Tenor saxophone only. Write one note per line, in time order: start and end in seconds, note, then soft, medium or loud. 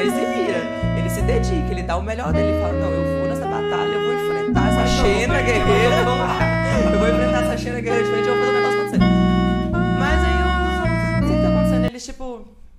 0.00 0.11 G#4 medium
0.09 0.48 F#4 medium
0.47 1.22 E4 medium
1.21 1.94 F#4 medium
2.34 2.72 D#4 medium
2.71 3.43 C#4 medium
3.44 4.50 G#4 medium
4.55 5.23 F#4 loud
5.29 6.35 F#4 loud
6.40 6.79 E4 medium
6.77 7.59 D#4 medium
7.89 8.94 G#4 loud
9.00 9.68 F#4 loud
9.74 10.86 F#4 loud
10.84 11.20 E4 medium
11.22 11.88 D#4 medium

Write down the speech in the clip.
Ele se vira. vira. Ele se dedica, ele dá o melhor dele. Ele fala: Não, eu vou nessa batalha, eu vou enfrentar essa Mas vou Xena guerreira. eu lá. eu vou enfrentar essa Xena guerreira de frente, eu vou fazer o negócio acontecer. Mas aí os outros, eu não sei o que tá acontecendo. Eles, tipo,